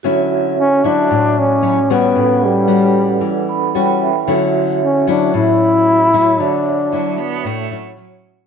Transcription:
<<
  \new Staff \with { instrumentName = "Vibraphone" } { \time 4/4 \key d \major \tempo 4 = 114 << { r1 | r2 r8 b''8 g''8 e''8 | r1 | r1 | } \\ { <fis' cis'' e''>1 | <cis' a' b' fis''>1 | <fis' cis'' e''>1 | <fis' cis'' e''>2~ <fis' cis'' e''>8 <fis' cis'' fis''>4. | } >> }
  \new Staff \with { instrumentName = "Nylon-string guitar" } { \time 4/4 \key d \major << { <fis cis' e'>4 r8 <fis e'>4. <fis cis' e'>8 <g cis' fis'>8~ | <g cis' fis'>4 <g cis' fis'>4. r8 <g cis' fis'>8 r8 | <fis cis' e'>4 r8 <fis cis' e'>2 <fis e'>8~ | <fis e'>4 <fis e'>4 r8 <fis cis' e'>8 <fis cis' e'>4 | } \\ { d2 a,2 | a,2 e2 | d2 a,2 | d2 a,2 | } >> }
  \new Staff \with { instrumentName = "Trombone" } { \time 4/4 \key d \major r4 cis'8 d'4 cis'4 b8~ | b8 g2 r4. | r4 cis'8 d'8 e'2 | d'2. r4 | }
  \new Staff \with { instrumentName = "Cello" } { \clef bass \time 4/4 \key d \major r1 | r1 | r1 | r4 fis8 b8 a4 fis4 | }
>>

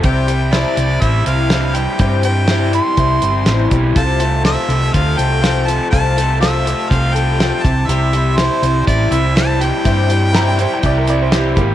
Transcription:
<<
  \new Staff \with { instrumentName = "Harmonica" } { \time 4/4 \key c \major \tempo 4 = 122 g''4 d''4 e''8 f''4 g''8~ | g''8 g''4 c'''2 r8 | a''4 e''4 f''8 g''4 a''8 | a''4 e''4 f''8 g''4 a''8 |
e''4 c''4 d''8 e''8 a''8 g''8~ | g''2. r4 | }
  \new Staff \with { instrumentName = "Upright piano" } { \time 4/4 \key c \major r1 | r1 | r1 | r1 |
r1 | r4 bes''16 g''16 c''16 g''16 d''16 bes'16 d''16 c''16 g'8 <bes g'>8 | }
  \new Staff \with { instrumentName = "Twelve-string acoustic guitar" } { \time 4/4 \key c \major <c g c' e' g'>8 <c' e' g'>8 <c g c' e' g'>8 <c' e' g'>8 <g c' e' g'>8 <c' e' g'>8 <c g c' e' g'>8 <c' e' g'>8 | <c g c' e' g'>8 <c' e' g'>8 <c g c' e' g'>8 <c' e' g'>8 <g c' e' g'>8 <c' e' g'>8 <c g c' e' g'>8 <c' e' g'>8 | <c f c' f' a'>8 <c' f' a'>8 <c f c' f' a'>8 <c' f' a'>8 <f c' f' a'>8 <c' f' a'>8 <c f c' f' a'>8 <c' f' a'>8 | <c f c' f' a'>8 <c' f' a'>8 <c f c' f' a'>8 <c' f' a'>8 <f c' f' a'>8 <c' f' a'>8 <c f c' f' a'>8 <c' e' g'>8 |
<c g c' e' g'>8 <c' e' g'>8 <c g c' e' g'>8 <c' e' g'>8 <g c' e' g'>8 <c' e' g'>8 <c g c' e' g'>8 <c' e' g'>8 | <c g c' e' g'>8 <c' e' g'>8 <c g c' e' g'>8 <c' e' g'>8 <g c' e' g'>8 <c' e' g'>8 <c g c' e' g'>8 <c' e' g'>8 | }
  \new Staff \with { instrumentName = "Overdriven electric guitar" } { \time 4/4 \key c \major c8 g8 e'8 c'8 e'8 c'8 e8 g8 | c8 g8 e'8 c'8 e'8 c'8 e8 g8 | c8 a8 f'8 c'8 f'8 c'8 f8 a8 | c8 a8 f'8 c'8 f'8 c'8 f8 c8 |
c8 g8 e'8 c'8 e'8 c'8 e8 g8 | c8 g8 e'8 c'8 e'8 c'8 e8 g8 | }
  \new Staff \with { instrumentName = "Fingered electric bass" } { \clef bass \time 4/4 \key c \major c,4. c,8 a,,8 c,4. | g,2 c,8 g,,8 a,,8 b,,8 | c,4. c,8 d,8 c,4. | c,2 c,4. c,8 |
c,4. c,8 a,,8 c,4. | g,2 c,4. aes,,8 | }
  \new DrumStaff \with { instrumentName = "Drums" } \drummode { \time 4/4 <hh bd>8 hh8 <hh sn>8 hh8 <hh bd>8 hh8 <hh sn>8 hh8 | <hh bd>8 hh8 <hh sn>8 hh8 <hh bd>8 hh8 <hh sn>8 <hh bd>8 | <hh bd>8 hh8 <hh sn>8 hh8 <hh bd>8 hh8 <hh sn>8 hh8 | <hh bd>8 hh8 <hh sn>8 hh8 <hh bd>8 hh8 <hh sn>8 <hh bd>8 |
hh8 hh8 <hh sn>8 hh8 <hh bd>8 hh8 <hh sn>8 hh8 | <hh bd>8 hh8 <hh sn>8 hh8 <hh bd>8 hh8 <hh sn>8 <hh bd>8 | }
>>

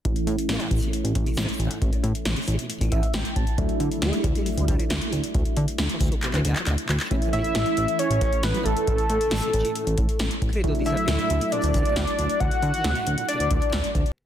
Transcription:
<<
  \new Staff \with { instrumentName = "Analog synth lead" } { \time 4/4 \key a \major \tempo 4 = 136 r1 | r1 | r1 | r1 |
r8 e''4. cis''4 b'8 a'8~ | a'2.~ a'8 r8 | r8 e''4. d''2 | fis''2 d''4. r8 | }
  \new Staff \with { instrumentName = "Synth keys" } { \time 4/4 \key a \major << { r1 | r2 r8 e''8 g''8 a''8 | r1 | r1 |
r1 | r1 | r1 | r1 | } \\ { <e a cis' e'>1~ | <e a cis' e'>1 | <fis a d' e'>1~ | <fis a d' e'>1 |
<e a cis' e'>1~ | <e a cis' e'>1 | <fis a d' e'>1~ | <fis a d' e'>1 | } >> }
  \new Staff \with { instrumentName = "Analog synth bass" } { \clef bass \time 4/4 \key a \major a,,16 r16 a,16 r16 a,,16 r16 a,,16 r8 a,,16 a,,16 r16 a,,16 r16 a,,16 r16 | a,,16 r16 a,16 r16 a,,16 r16 a,,16 r8 a,,16 a,,16 r16 a,,16 r16 a,,16 r16 | d,16 r16 d16 r16 d,16 r16 d,16 r8 d,16 d,16 r16 d,16 r16 d,16 r16 | d,16 r16 d16 r16 d,16 r16 d,16 r8 d,16 d,16 r16 d,16 r16 d,16 r16 |
a,,16 r16 a,16 r16 a,,16 r16 a,,16 r8 a,,16 a,,16 r16 a,,16 r16 a,,16 r16 | a,,16 r16 a,16 r16 a,,16 r16 a,,16 r8 a,,16 a,,16 r16 a,,16 r16 a,,16 r16 | d,16 r16 d16 r16 d,16 r16 d,16 r8 d,16 d,16 r16 d,16 r16 d,16 r16 | d,16 r16 d16 r16 d,16 r16 d,16 r8 d,16 d,16 r16 d,16 r16 d,16 r16 | }
  \new DrumStaff \with { instrumentName = "Drums" } \drummode { \time 4/4 <hh bd>16 hh16 hh16 hh16 <hh sn>16 hh16 <hh bd>16 hh16 hh16 hh16 <hh bd>16 hh16 <hh sn>16 hh16 hh16 hh16 | <hh bd>16 hh16 hh16 hh16 <hh sn>16 hh16 hh16 hh16 hh16 hh16 <hh bd>16 hh16 <hh sn>16 hh16 <hh bd>16 hh16 | <hh bd>16 hh16 hh16 hh16 <hh sn>16 hh16 <hh bd>16 hh16 hh16 hh16 <hh bd>16 hh16 <hh sn>16 hh16 hh16 hh16 | <hh bd>16 hh16 hh16 hh16 <hh sn>16 hh16 <hh bd>16 hh16 <hc hh>16 <hc hh>16 hh16 <hc hh>16 <hc hh>16 hh16 <hc hh>16 <hc hh>16 |
<hh bd>16 hh16 hh16 hh16 <hh sn>16 hh16 hh16 hh16 hh16 hh16 <hh bd>16 hh16 <hh sn>16 hh16 hh16 hh16 | <hh bd>16 hh16 hh16 hh16 <hh sn>16 hh16 hh16 hh16 hh16 hh16 <hh bd>16 hh16 <hh sn>16 hh16 <hh bd>16 hh16 | <hh bd>16 hh16 hh16 hh16 <hh sn>16 hh16 hh16 hh16 hh16 hh16 <hh bd>16 hh16 <hh sn>16 hh16 hh16 hh16 | <hh bd>16 hh16 hh16 hh16 <hh sn>16 hh16 hh16 hh16 hh16 hh16 <hh bd>16 hh16 <hh sn>16 hh16 <hh bd>16 hh16 | }
>>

